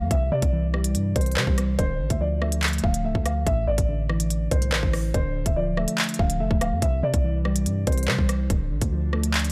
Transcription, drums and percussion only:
0.11 kick, closed hi-hat
0.42 kick, closed hi-hat
0.74 cross-stick
0.84 closed hi-hat
0.95 closed hi-hat
1.16 kick, closed hi-hat
1.21 closed hi-hat
1.26 closed hi-hat
1.31 closed hi-hat
1.37 clap
1.47 kick
1.58 cross-stick, closed hi-hat
1.79 kick, closed hi-hat
2.10 kick, closed hi-hat
2.42 cross-stick
2.52 closed hi-hat
2.63 clap, closed hi-hat
2.68 closed hi-hat
2.73 closed hi-hat
2.78 closed hi-hat
2.84 kick
2.94 closed hi-hat
3.15 kick
3.26 cross-stick, closed hi-hat
3.47 kick, closed hi-hat
3.78 kick, closed hi-hat
4.10 cross-stick
4.20 closed hi-hat
4.30 closed hi-hat
4.51 kick, closed hi-hat
4.62 closed hi-hat
4.72 clap
4.83 kick
4.93 cross-stick, open hi-hat
5.14 kick, closed hi-hat
5.46 kick, closed hi-hat
5.77 cross-stick
5.88 closed hi-hat
5.98 clap, closed hi-hat
6.04 closed hi-hat
6.09 closed hi-hat
6.14 closed hi-hat
6.19 kick
6.30 closed hi-hat
6.51 kick
6.61 cross-stick, closed hi-hat
6.82 kick, closed hi-hat
7.14 kick, closed hi-hat
7.45 cross-stick
7.56 closed hi-hat
7.66 closed hi-hat
7.87 kick, closed hi-hat
7.92 closed hi-hat
7.98 closed hi-hat
8.03 closed hi-hat
8.08 clap
8.19 kick
8.29 cross-stick, closed hi-hat
8.50 kick, closed hi-hat
8.81 kick, closed hi-hat
9.13 cross-stick
9.23 closed hi-hat
9.34 clap, closed hi-hat
9.39 closed hi-hat
9.44 closed hi-hat

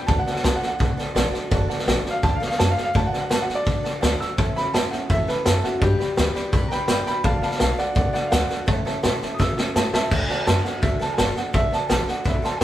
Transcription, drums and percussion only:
0.08 kick, snare
0.26 snare
0.35 snare
0.44 snare, hi-hat pedal
0.62 snare
0.80 kick, snare
0.98 snare
1.16 snare, hi-hat pedal
1.34 snare
1.52 kick, snare
1.70 snare
1.78 snare
1.88 snare, hi-hat pedal
2.06 snare
2.23 kick, snare
2.41 snare
2.50 snare
2.60 snare, hi-hat pedal
2.77 snare
2.95 kick, snare
3.13 snare
3.31 snare, hi-hat pedal
3.49 snare
3.67 kick, snare
3.84 snare
4.03 snare, hi-hat pedal
4.21 snare
4.38 kick, snare
4.57 snare
4.74 snare, hi-hat pedal
4.92 snare
5.10 kick, snare
5.28 snare
5.46 snare, hi-hat pedal
5.64 snare
5.82 kick, snare
6.00 snare
6.17 snare, hi-hat pedal
6.35 snare
6.53 kick, snare
6.71 snare
6.88 snare, hi-hat pedal
7.06 snare
7.24 kick, snare
7.42 snare
7.51 snare
7.60 snare, hi-hat pedal
7.78 snare
7.96 kick, snare
8.14 snare
8.32 snare, hi-hat pedal
8.50 snare
8.68 kick, snare
8.86 snare
9.03 snare, hi-hat pedal
9.22 snare
9.40 kick, snare
9.58 snare
9.76 snare, hi-hat pedal
9.94 snare
10.11 kick, snare, crash
10.29 snare
10.47 snare, hi-hat pedal
10.65 snare
10.83 kick, snare
11.00 snare
11.18 snare, hi-hat pedal
11.36 snare
11.54 kick, snare
11.72 snare
11.90 snare, hi-hat pedal
12.08 snare
12.25 kick, snare
12.44 snare

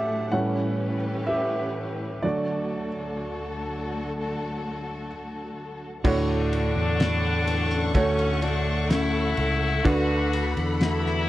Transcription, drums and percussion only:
6.05 kick, crash
6.53 ride
7.00 snare, ride
7.47 ride
7.95 kick, ride
8.19 ride
8.42 ride
8.90 snare, ride
9.37 ride
9.85 kick, ride
10.33 ride
10.57 ride
10.81 snare, ride
11.06 snare

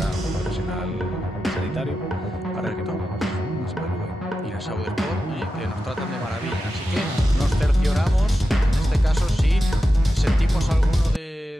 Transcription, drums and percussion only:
0.02 closed hi-hat, tambourine
0.12 crash
0.46 cross-stick
1.01 cross-stick
1.45 snare
1.56 cross-stick
2.11 cross-stick
2.67 cross-stick
3.21 cross-stick, snare
3.77 cross-stick
4.32 cross-stick
4.87 cross-stick
4.98 snare
5.42 cross-stick
5.98 cross-stick
6.52 cross-stick
6.96 snare
7.18 kick, closed hi-hat, ride, tambourine, crash
7.30 closed hi-hat, tambourine
7.40 kick, open hi-hat, tambourine
7.52 cross-stick, closed hi-hat, tambourine
7.62 kick, closed hi-hat, ride, tambourine
7.74 closed hi-hat, tambourine
7.85 open hi-hat, tambourine
7.96 closed hi-hat, tambourine
8.07 kick, cross-stick, closed hi-hat, ride, tambourine
8.18 closed hi-hat, tambourine
8.29 open hi-hat, tambourine
8.40 closed hi-hat, tambourine
8.51 kick, snare, closed hi-hat, ride, tambourine
8.62 cross-stick, closed hi-hat, tambourine
8.73 open hi-hat, tambourine
8.84 closed hi-hat, tambourine
8.95 kick, closed hi-hat, ride, tambourine
9.06 closed hi-hat, tambourine
9.17 cross-stick, open hi-hat, tambourine
9.28 closed hi-hat, tambourine
9.39 kick, closed hi-hat, ride, tambourine
9.51 closed hi-hat
9.61 open hi-hat, tambourine
9.73 cross-stick, closed hi-hat, tambourine
9.83 kick, closed hi-hat, ride, tambourine
9.95 closed hi-hat, tambourine
10.05 open hi-hat, tambourine
10.17 closed hi-hat, tambourine
10.27 kick, cross-stick, snare, closed hi-hat, ride, tambourine
10.39 closed hi-hat, tambourine
10.49 open hi-hat, tambourine
10.61 closed hi-hat, tambourine
10.71 kick, closed hi-hat, ride, tambourine
10.83 cross-stick, closed hi-hat, tambourine
10.93 kick, open hi-hat, tambourine
11.05 closed hi-hat, tambourine

